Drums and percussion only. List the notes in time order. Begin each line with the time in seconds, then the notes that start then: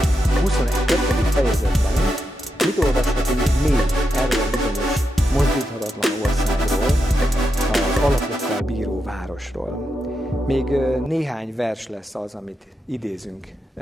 0.04 kick, closed hi-hat, crash
0.25 closed hi-hat
0.36 cross-stick
0.46 closed hi-hat
0.68 closed hi-hat
0.72 closed hi-hat
0.75 closed hi-hat
0.89 snare, closed hi-hat, crash
1.11 cross-stick, closed hi-hat
1.32 closed hi-hat
1.54 kick, open hi-hat
1.75 kick, closed hi-hat, crash
1.96 closed hi-hat
2.18 closed hi-hat
2.39 closed hi-hat
2.43 closed hi-hat
2.47 closed hi-hat
2.61 snare, closed hi-hat, crash
2.82 cross-stick, closed hi-hat
3.04 closed hi-hat
3.25 open hi-hat
3.46 kick, closed hi-hat, crash
3.68 closed hi-hat
3.79 cross-stick
3.89 closed hi-hat
4.11 closed hi-hat
4.15 closed hi-hat
4.18 closed hi-hat
4.32 snare, closed hi-hat, crash
4.54 cross-stick, closed hi-hat
4.75 closed hi-hat
4.96 kick, open hi-hat
5.18 kick, closed hi-hat, crash
5.39 closed hi-hat
5.61 closed hi-hat
5.82 closed hi-hat
5.86 closed hi-hat
5.89 closed hi-hat
6.04 snare, closed hi-hat, crash
6.25 cross-stick, closed hi-hat
6.46 closed hi-hat
6.68 open hi-hat
6.89 kick, closed hi-hat, crash
7.11 closed hi-hat
7.22 cross-stick
7.32 closed hi-hat
7.54 closed hi-hat
7.57 closed hi-hat
7.61 closed hi-hat
7.75 snare, closed hi-hat, crash
7.96 cross-stick, closed hi-hat
8.18 closed hi-hat
8.39 open hi-hat
9.46 finger snap
10.11 open hi-hat